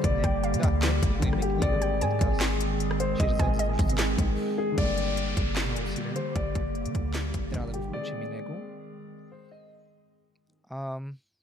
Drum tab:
HH |x-x-xxx-x-x-x-x-|x-x-x-x-x-x-x-x-|x-x-x-xxx-x-----|x-x-x-x-x-x-x-x-|
CP |--------x-------|--------x-------|--------x-------|--------x-------|
SD |--------o----r--|--------o----r--|--------o-------|--------o-------|
BD |o-o---o---o-o---|o-----o---------|o-o---o---o-----|o-----o---------|

HH |x-x-xxx-x-x-x-x-|----------------|----------------|
CP |--------x-------|----------------|----------------|
SD |--------o-------|----------------|----------------|
BD |o-o---o---o-o---|----------------|----------------|